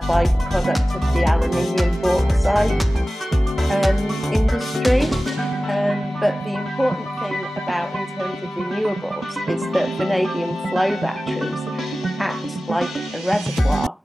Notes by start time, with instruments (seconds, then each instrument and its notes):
Already playing: tine electric piano D3 G3 B3 F#5, string section G3 D5 E5 B5
0.00 analog synth bass G1, open hi-hat
0.13 analog synth bass G1, closed hi-hat
0.25 analog synth bass D1, kick, closed hi-hat
0.39 clean electric guitar B4, closed hi-hat
0.50 analog synth bass D1, clean electric guitar G4, open hi-hat
0.64 tine electric piano D3 G3 B3 F#5, clean electric guitar B4, closed hi-hat
0.75 kick, clap, closed hi-hat
0.90 clean electric guitar D5, closed hi-hat
1.02 analog synth bass C2, clean electric guitar D4, open hi-hat
1.16 clean electric guitar B4, closed hi-hat
1.27 tine electric piano E3 A3 C4 G4, string section A4 G5 C6, clean electric guitar C5, kick, closed hi-hat
1.41 clean electric guitar C5, closed hi-hat
1.52 analog synth bass C2, clean electric guitar D5, open hi-hat
1.68 closed hi-hat
1.78 clean electric guitar E5, kick, clap, closed hi-hat
1.93 closed hi-hat
2.04 analog synth bass C2, clean electric guitar G4, open hi-hat
2.18 analog synth bass C2, closed hi-hat
2.30 kick, closed hi-hat, cowbell
2.44 clean electric guitar E5, closed hi-hat
2.55 analog synth bass G1, clean electric guitar C5, open hi-hat
2.68 tine electric piano E3 A3 C4 G4, clean electric guitar F#5, closed hi-hat
2.80 kick, clap, closed hi-hat
2.95 analog synth bass C2, clean electric guitar G5, closed hi-hat
3.07 clean electric guitar A3, string section A4 D5 F#5, open hi-hat
3.21 clean electric guitar F#4, closed hi-hat
3.32 tine electric piano D3 A3 C4 F#4, clean electric guitar D4, kick, closed hi-hat
3.46 clean electric guitar D4, closed hi-hat
3.58 analog synth bass D2, clean electric guitar E4, open hi-hat, cowbell
3.72 closed hi-hat
3.83 clean electric guitar F#4, kick, clap, closed hi-hat
3.98 closed hi-hat
4.09 analog synth bass D2, clean electric guitar A3, open hi-hat
4.23 analog synth bass D2, closed hi-hat
4.35 analog synth bass C2, kick, closed hi-hat
4.48 clean electric guitar F#4, closed hi-hat, cowbell
4.61 clean electric guitar D4, open hi-hat
4.74 tine electric piano D3 A3 C4 F#4, clean electric guitar F#4, closed hi-hat
4.85 kick, snare, clap, closed hi-hat
5.00 clean electric guitar A4, snare, closed hi-hat
5.11 analog synth bass D1, clean electric guitar A3, snare, open hi-hat
5.26 clean electric guitar F#4, snare, closed hi-hat
5.37 tine electric piano D3 G3 B3 F#5, synth arpeggio sound F#3, string section G3 D5 F#5 B5, clean electric guitar G4, crash
5.52 synth arpeggio sound G3, clean electric guitar G4
5.63 synth arpeggio sound B3, clean electric guitar A4, open hi-hat
5.77 synth arpeggio sound D4
5.89 synth arpeggio sound F#3, clean electric guitar B4
6.03 synth arpeggio sound G3
6.15 synth arpeggio sound B3, clean electric guitar D4, open hi-hat
6.28 synth arpeggio sound D4
6.40 synth arpeggio sound F#3
6.54 synth arpeggio sound G3, clean electric guitar B4
6.66 synth arpeggio sound B3, clean electric guitar G4, open hi-hat
6.80 synth arpeggio sound D4, clean electric guitar B4
6.91 synth arpeggio sound F#3
7.05 synth arpeggio sound G3, clean electric guitar D5
7.17 synth arpeggio sound B3, clean electric guitar D4, open hi-hat
7.31 synth arpeggio sound D4, clean electric guitar B4
7.43 synth arpeggio sound F#3, clean electric guitar G4
7.57 synth arpeggio sound G3, clean electric guitar G4
7.68 synth arpeggio sound B3, clean electric guitar A4, open hi-hat
7.82 synth arpeggio sound D4
7.94 synth arpeggio sound F#3, clean electric guitar B4
8.08 synth arpeggio sound G3
8.19 synth arpeggio sound B3, clean electric guitar D4, open hi-hat
8.34 synth arpeggio sound D4
8.45 synth arpeggio sound F#3
8.59 synth arpeggio sound G3, clean electric guitar B4
8.71 synth arpeggio sound B3, clean electric guitar G4, open hi-hat
8.85 synth arpeggio sound D4, clean electric guitar B4
8.96 synth arpeggio sound F#3
9.10 synth arpeggio sound G3, clean electric guitar D5
9.22 synth arpeggio sound B3, clean electric guitar D4, open hi-hat
9.36 synth arpeggio sound D4, clean electric guitar B4
9.47 tine electric piano E3 A3 C4 G4, synth arpeggio sound E3, string section C5 E5 A5, clean electric guitar C5
9.62 synth arpeggio sound G3, clean electric guitar C5
9.73 synth arpeggio sound A3, clean electric guitar D5, open hi-hat
9.87 synth arpeggio sound C4
9.99 synth arpeggio sound E3, clean electric guitar E5
10.13 synth arpeggio sound G3
10.24 synth arpeggio sound A3, clean electric guitar G4, open hi-hat
10.39 synth arpeggio sound C4
10.50 synth arpeggio sound E3
10.64 synth arpeggio sound G3, clean electric guitar E5
10.76 synth arpeggio sound A3, clean electric guitar C5, open hi-hat
10.90 synth arpeggio sound C4, clean electric guitar F#5
11.02 synth arpeggio sound E3
11.15 synth arpeggio sound G3, clean electric guitar G5
11.26 tine electric piano D3 A3 C4 F#4, clean electric guitar A3, synth arpeggio sound C4, string section F#4 D5, open hi-hat
11.41 synth arpeggio sound D4, clean electric guitar F#4
11.53 synth arpeggio sound F#3, clean electric guitar D4
11.67 synth arpeggio sound A3, clean electric guitar D4
11.78 synth arpeggio sound C4, clean electric guitar E4, open hi-hat
11.93 synth arpeggio sound D4
12.04 synth arpeggio sound F#3, clean electric guitar F#4
12.18 synth arpeggio sound A3
12.30 clean electric guitar A3, synth arpeggio sound C4, open hi-hat
12.44 synth arpeggio sound D4
12.55 synth arpeggio sound F#3, reverse cymbal
12.69 synth arpeggio sound A3, clean electric guitar F#4
12.81 synth arpeggio sound C4, clean electric guitar D4, open hi-hat
12.95 synth arpeggio sound D4, clean electric guitar F#4
13.33 high tom
13.46 mid tom
13.57 tine electric piano D3 G3 B3 F#5, synth arpeggio sound F#3, clean electric guitar G4, string section B4 D5, kick, closed hi-hat, crash
13.72 synth arpeggio sound G3, clean electric guitar G4, closed hi-hat
13.84 analog synth bass G1, synth arpeggio sound B3, open hi-hat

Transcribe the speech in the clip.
byproduct of the aluminium bauxite um, industry. Um, but the important thing about in terms of renewables is that vanadium flow batteries act like a reservoir